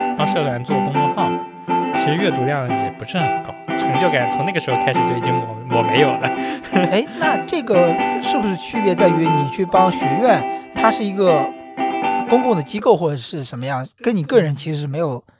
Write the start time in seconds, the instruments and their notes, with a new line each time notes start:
0.18 clean electric guitar G3 B3 D4 G4
0.32 clean electric guitar B3 G4
0.68 clean electric guitar G3 B3 D4 G4
0.94 clean electric guitar F3 C4 D4 A4
1.18 clean electric guitar F3 C4 D4 A4
1.68 clean electric guitar F3 C4 D4 A4
1.81 clean electric guitar C4 D4 A4
1.93 clean electric guitar E3 C4 E4 G4
2.18 clean electric guitar E3 C4 E4, muted clean electric guitar stroke
2.31 clean electric guitar C4 E4 G4
2.68 clean electric guitar E3 C4 E4 G4
3.18 clean electric guitar E3 E4 G4
3.68 clean electric guitar E3 C4 E4 G4
3.81 clean electric guitar C4 E4 G4
3.94 clean electric guitar B3 D4 G4
4.19 clean electric guitar B3 D4 G4
4.32 clean electric guitar D4 G4
4.70 clean electric guitar B3 D4 G4
4.94 clean electric guitar F3 C4 D4 A4
5.21 clean electric guitar F3 C4 D4 A4
5.70 clean electric guitar F3 C4 D4 A4
5.83 clean electric guitar C4 D4 A4
5.96 clean electric guitar E3 C4 E4 G4
6.21 clean electric guitar E3 C4 E4 G4
6.34 clean electric guitar C4 E4 G4
6.72 clean electric guitar C4 E4 G4
7.22 clean electric guitar E3 C4 E4 G4
7.73 clean electric guitar E3 C4 E4 G4
7.86 clean electric guitar C4 E4 G4
7.98 clean electric guitar B3 D4 G4
8.23 clean electric guitar B3 D4 G4
8.38 clean electric guitar D4
8.74 clean electric guitar B3 D4, muted clean electric guitar stroke
8.98 clean electric guitar F3 C4 D4 A4
9.24 clean electric guitar F3 C4 D4 A4
9.74 clean electric guitar F3 C4 D4 A4
9.89 clean electric guitar C4 D4, muted clean electric guitar stroke
10.01 clean electric guitar C4 E4 G4
10.26 clean electric guitar C4 E4 G4
10.39 clean electric guitar E4 G4
10.76 clean electric guitar C4 E4 G4
11.27 clean electric guitar C4 E4 G4
11.77 clean electric guitar C4 E4 G4
11.91 clean electric guitar E4 G4
12.02 clean electric guitar B3 D4 G4
12.27 clean electric guitar B3 D4 G4
12.41 clean electric guitar D4, muted clean electric guitar stroke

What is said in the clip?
帮社团做公众号嘛，其实阅读量也不是很高，成就感从那个时候开始就已经抹抹没有了。哎，那这个是不是区别在于你去帮学院，它是一个公共的机构或者是什么样，跟你个人其实是没有